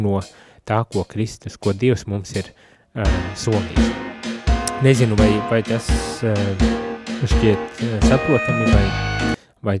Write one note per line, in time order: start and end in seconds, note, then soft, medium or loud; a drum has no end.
0.21 closed hi-hat soft
0.92 closed hi-hat soft
1.63 closed hi-hat soft
2.34 closed hi-hat medium
3.05 3.29 G#2 medium
3.05 3.28 F#3 medium
3.05 3.28 C4 medium
3.05 3.27 D#4 medium
3.05 kick medium
3.05 snare soft
3.05 ride medium
3.28 muted clean electric guitar stroke soft
3.52 muted clean electric guitar stroke soft
3.52 snare soft
3.52 ride medium
3.76 4.07 G#2 medium
3.76 4.07 F#3 medium
3.76 4.07 C4 medium
3.76 4.07 D#4 medium
3.76 kick medium
3.76 snare medium
3.76 ride medium
4.23 muted clean electric guitar stroke soft
4.23 snare soft
4.23 ride medium
4.47 4.78 C#3 medium
4.47 4.78 G#3 medium
4.47 4.78 B3 medium
4.47 4.78 F4 medium
4.47 kick medium
4.47 snare soft
4.47 ride medium
4.94 snare soft
4.94 ride medium
5.18 5.49 C#3 medium
5.18 5.49 G#3 medium
5.18 5.49 B3 medium
5.18 5.49 F4 medium
5.18 kick medium
5.18 snare loud
5.18 ride medium
5.65 snare soft
5.65 ride soft
5.77 muted clean electric guitar stroke soft
5.89 6.13 D#3 medium
5.89 6.13 A#3 medium
5.89 6.12 C#4 medium
5.89 6.11 G4 medium
5.89 kick medium
5.89 snare soft
5.89 ride medium
6.13 muted clean electric guitar stroke soft
6.35 muted clean electric guitar stroke soft
6.35 snare soft
6.35 ride medium
6.59 6.91 D#3 medium
6.59 6.91 A#3 medium
6.59 6.91 C#4 medium
6.59 6.91 G4 medium
6.59 kick medium
6.59 snare loud
6.59 ride medium
7.06 muted clean electric guitar stroke soft
7.06 snare soft
7.06 ride medium
7.31 7.62 D#3 medium
7.31 7.62 A#3 medium
7.31 7.62 C#4 medium
7.31 7.62 G4 medium
7.31 kick medium
7.31 snare soft
7.31 ride medium
7.78 snare soft
7.78 ride soft
8.02 8.32 D#3 medium
8.02 8.33 A#3 medium
8.02 8.33 C#4 medium
8.02 8.33 G4 medium
8.02 8.75 D#5 medium
8.02 kick medium
8.02 snare loud
8.02 ride medium
8.49 high tom soft
8.61 muted clean electric guitar stroke soft
8.66 snare medium
8.72 9.34 G#1 medium
8.72 9.15 G#2 medium
8.72 9.16 D#3 medium
8.72 9.34 F#5 loud
8.72 kick loud
8.72 snare soft
8.72 crash medium
9.19 9.34 G#2 medium
9.19 9.34 D#3 medium
9.19 9.34 A#3 medium
9.19 9.34 C4 medium
9.19 9.34 D#4 medium
9.19 9.34 F#4 medium
9.19 snare soft
9.19 ride medium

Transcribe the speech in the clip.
no tā, ko Kristus, ko Dievs mums ir solījis. Nezinu, vai, vai tas šķiet saprotami, vai, vai,